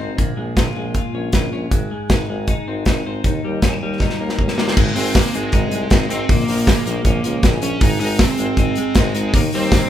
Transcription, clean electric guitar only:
0.00 0.17 G#2 medium
0.00 0.37 G#3 medium
0.00 0.23 C4 medium
0.00 0.23 D#4 medium
0.17 1.71 A#2 medium
0.37 0.76 G#3 medium
0.57 0.94 F4 medium
0.76 1.75 G#3 medium
0.95 1.33 F4 medium
1.15 1.52 C#4 soft
1.34 1.76 F4 medium
1.53 1.76 C#4 medium
1.72 3.24 G#2 medium
1.91 2.29 G#3 medium
2.10 2.48 D#4 medium
2.30 3.29 G#3 medium
2.49 2.87 D#4 medium
2.68 3.05 C4 medium
2.87 3.63 D#4 medium
3.06 3.29 C4 medium
3.26 4.78 D#3 medium
3.44 3.82 G3 medium
3.63 3.73 C#4 medium
3.73 4.01 D#4 medium
3.83 4.81 G3 medium
4.02 4.39 D#4 medium
4.21 4.58 A#3 medium
4.40 4.49 C#4 medium
4.49 4.81 D#4 medium
4.59 4.81 A#3 medium
4.78 6.29 G#2 medium
4.97 5.35 G#3 medium
5.16 5.26 A#3 medium
5.26 5.91 C4 medium
5.35 5.73 G#3 medium
5.54 6.11 D#4 medium
5.73 6.49 G#3 medium
5.93 6.34 C4 medium
6.12 6.34 D#4 medium
6.30 7.82 A#2 medium
6.49 6.86 F3 medium
6.68 7.42 G#3 medium
6.87 7.23 F3 medium
7.06 7.62 C#4 medium
7.25 7.85 F3 medium
7.44 7.85 G#3 medium
7.63 7.85 C#4 medium
7.82 9.34 G#2 medium
8.01 8.38 G#3 medium
8.19 8.29 A#3 medium
8.29 8.95 C4 medium
8.39 8.77 G#3 medium
8.59 9.15 D#4 medium
8.78 9.38 G#3 medium
8.96 9.38 C4 medium
9.16 9.89 D#4 medium
9.35 9.89 D#3 medium
9.54 9.89 G3 medium
9.73 9.89 A#3 medium

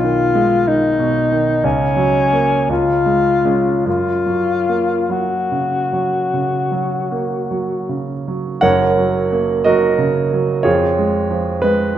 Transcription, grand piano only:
0.00 1.61 B1 soft
0.00 0.55 D#3 soft
0.35 0.87 G#3 soft
0.68 1.19 D#3 soft
0.99 1.51 B2 soft
1.32 1.65 D#3 soft
1.63 2.66 C#2 soft
1.96 2.54 F#3 soft
2.33 2.66 A#3 soft
2.69 3.82 C#2 soft
3.06 3.44 G#3 soft
3.45 3.82 G#3 soft
3.45 3.82 C#4 soft
3.86 6.29 F#2 soft
4.26 4.94 F#3 soft
4.69 5.36 A#3 soft
5.10 5.76 F#3 soft
5.52 6.17 C#3 soft
5.93 6.57 F#3 soft
6.34 6.97 C#3 soft
6.72 7.35 F#3 soft
7.12 7.74 A#3 soft
7.51 8.13 F#3 soft
7.89 8.50 C#3 soft
8.28 8.63 F#3 soft
8.61 10.61 F#1 soft
8.61 10.61 F#2 soft
8.61 9.61 A#4 soft
8.61 9.61 C#5 soft
8.61 9.64 F#5 medium
8.97 9.52 F#3 soft
9.32 9.86 A#3 soft
9.64 10.20 F#3 soft
9.64 10.62 F#4 medium
9.64 10.62 A#4 medium
9.64 10.65 D#5 medium
9.98 10.52 C#3 soft
10.33 10.66 F#3 soft
10.63 11.97 F2 soft
10.63 11.58 F4 soft
10.63 11.58 G#4 soft
10.63 11.61 C#5 medium
10.99 11.50 G#3 soft
11.31 11.82 F3 soft
11.62 11.97 G#3 soft
11.62 11.97 B4 medium

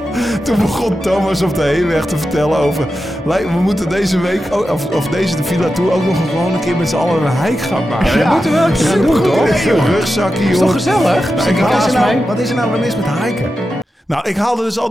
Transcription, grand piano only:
0.06 0.23 F#4 medium
0.32 0.50 D4 medium
0.46 0.63 A4 medium
0.59 0.77 C#4 medium
0.86 1.04 E4 medium
1.00 1.18 C#4 medium
1.13 1.31 D4 medium
1.40 1.58 E4 medium
1.54 1.72 D4 loud
1.67 1.85 F#4 medium
1.94 2.12 D4 loud
2.08 2.26 A4 medium
2.22 2.39 C#4 medium
2.49 2.66 E4 medium
2.62 2.80 C#4 medium
2.76 2.93 D4 loud
3.03 3.20 E4 medium
3.16 3.34 D4 medium
3.30 3.47 F#4 medium
3.56 3.74 D4 medium
3.70 3.88 A4 medium
3.84 4.01 C#4 medium
4.11 4.28 E4 medium
4.24 4.42 C#4 medium
4.38 4.55 D4 medium
4.78 4.96 E4 medium
4.92 5.09 D4 loud
5.06 5.23 F#4 medium
5.33 5.50 D4 loud
5.46 5.64 A4 medium
5.60 5.77 C#4 medium
5.86 6.04 E4 medium
6.00 6.18 C#4 medium
6.13 6.31 D4 loud
6.41 6.58 E4 medium
6.54 6.72 D4 medium
6.68 6.85 F#4 medium
6.95 7.12 D4 loud
7.08 7.26 A4 medium
7.22 7.39 C#4 medium
7.49 7.66 E4 medium
7.62 7.80 C#4 medium
7.76 7.93 D4 loud
8.03 8.20 E4 medium
8.16 8.34 D4 loud
8.30 8.47 F#4 medium
8.56 8.74 D4 loud
8.70 8.88 A4 medium
8.84 9.01 C#4 medium
9.11 9.28 E4 medium
9.24 9.42 C#4 medium
9.38 9.55 D4 loud
9.65 9.83 E4 loud
9.78 9.96 D4 loud
9.92 10.09 F#4 medium
10.19 10.36 D4 loud
10.33 10.50 A4 medium
10.46 10.63 C#4 medium
10.73 10.91 E4 medium
10.87 11.04 C#4 medium
11.00 11.18 D4 loud
11.27 11.45 E4 loud
11.40 11.58 D4 loud
11.54 11.72 F#4 medium
11.81 11.99 D4 loud
11.94 12.12 A4 medium
12.08 12.26 C#4 medium
12.35 12.53 E4 medium
12.49 12.66 C#4 medium
12.63 12.80 D4 loud
12.90 13.07 E4 medium
13.03 13.20 D4 loud
13.17 13.34 F#4 medium
13.44 13.61 D4 loud
13.57 13.74 A4 medium
13.70 13.82 C#4 medium

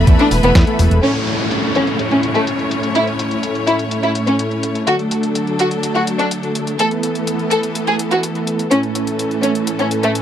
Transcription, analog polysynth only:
0.00 0.41 E3 medium
0.00 0.41 A3 medium
0.00 0.41 B3 medium
0.00 0.41 E4 medium
0.00 0.41 A4 loud
0.43 0.62 E3 medium
0.43 0.62 A3 medium
0.43 0.62 B3 medium
0.43 0.62 E4 medium
0.43 0.62 A4 medium
0.67 1.00 E3 medium
0.67 1.00 A3 medium
0.67 1.00 B3 medium
0.67 1.00 E4 medium
0.67 1.00 A4 loud
1.03 4.84 A2 medium
1.03 4.84 A3 medium
1.03 4.84 C#4 medium
1.03 4.84 E4 medium
1.03 4.84 A4 medium
4.87 6.76 D3 medium
4.87 6.76 A3 medium
4.87 6.76 D4 medium
4.87 6.76 F#4 medium
4.87 6.76 A4 medium
6.79 8.68 E3 medium
6.79 8.68 A3 medium
6.79 8.68 B3 medium
6.79 8.68 E4 medium
6.79 8.68 A4 medium
8.71 10.21 A2 medium
8.71 10.21 A3 medium
8.71 10.21 C#4 medium
8.71 10.21 E4 medium
8.71 10.21 A4 medium

